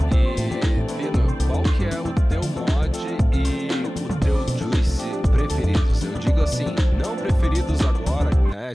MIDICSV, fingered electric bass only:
0, 0, Header, 1, 3, 480
1, 0, Start_track
1, 0, Key_signature, -1, "minor"
1, 0, Tempo, 512821
1, 109, Time_signature, 4, 2, 24, 8
1, 7980, End_track
2, 0, Start_track
2, 0, Title_t, "Fingered electric bass"
2, 0, Program_c, 0, 33
2, 108, Note_on_c, 0, 36, 101
2, 190, Note_off_c, 0, 36, 0
2, 351, Note_on_c, 0, 45, 100
2, 432, Note_off_c, 0, 45, 0
2, 718, Note_on_c, 0, 45, 91
2, 789, Note_off_c, 0, 45, 0
2, 1068, Note_on_c, 0, 48, 92
2, 1228, Note_off_c, 0, 48, 0
2, 1306, Note_on_c, 0, 36, 87
2, 1389, Note_off_c, 0, 36, 0
2, 1433, Note_on_c, 0, 40, 80
2, 1583, Note_off_c, 0, 40, 0
2, 1675, Note_on_c, 0, 43, 84
2, 1748, Note_off_c, 0, 43, 0
2, 2156, Note_on_c, 0, 41, 106
2, 2228, Note_off_c, 0, 41, 0
2, 2265, Note_on_c, 0, 50, 98
2, 2349, Note_off_c, 0, 50, 0
2, 2636, Note_on_c, 0, 36, 89
2, 2708, Note_off_c, 0, 36, 0
2, 2989, Note_on_c, 0, 45, 109
2, 3071, Note_off_c, 0, 45, 0
2, 3120, Note_on_c, 0, 36, 90
2, 3266, Note_off_c, 0, 36, 0
2, 3947, Note_on_c, 0, 38, 95
2, 4030, Note_off_c, 0, 38, 0
2, 4188, Note_on_c, 0, 47, 98
2, 4270, Note_off_c, 0, 47, 0
2, 4556, Note_on_c, 0, 36, 88
2, 4628, Note_off_c, 0, 36, 0
2, 4906, Note_on_c, 0, 33, 94
2, 5066, Note_off_c, 0, 33, 0
2, 5149, Note_on_c, 0, 38, 87
2, 5231, Note_off_c, 0, 38, 0
2, 5274, Note_on_c, 0, 41, 81
2, 5423, Note_off_c, 0, 41, 0
2, 5517, Note_on_c, 0, 33, 87
2, 5589, Note_off_c, 0, 33, 0
2, 5998, Note_on_c, 0, 38, 106
2, 6069, Note_off_c, 0, 38, 0
2, 6106, Note_on_c, 0, 47, 99
2, 6189, Note_off_c, 0, 47, 0
2, 6476, Note_on_c, 0, 36, 87
2, 6548, Note_off_c, 0, 36, 0
2, 6828, Note_on_c, 0, 43, 110
2, 6910, Note_off_c, 0, 43, 0
2, 6957, Note_on_c, 0, 36, 93
2, 7105, Note_off_c, 0, 36, 0
2, 7195, Note_on_c, 0, 38, 78
2, 7267, Note_off_c, 0, 38, 0
2, 7548, Note_on_c, 0, 38, 84
2, 7630, Note_off_c, 0, 38, 0
2, 7674, Note_on_c, 0, 38, 91
2, 7747, Note_off_c, 0, 38, 0
2, 7789, Note_on_c, 0, 36, 101
2, 7871, Note_off_c, 0, 36, 0
2, 7980, End_track
3, 0, Start_track
3, 0, Title_t, "Muted fingered electric bass strokes"
3, 2027, Note_on_c, 9, 29, 41
3, 2120, Note_off_c, 9, 29, 0
3, 5866, Note_on_c, 9, 29, 42
3, 5959, Note_off_c, 9, 29, 0
3, 7980, End_track
0, 0, End_of_file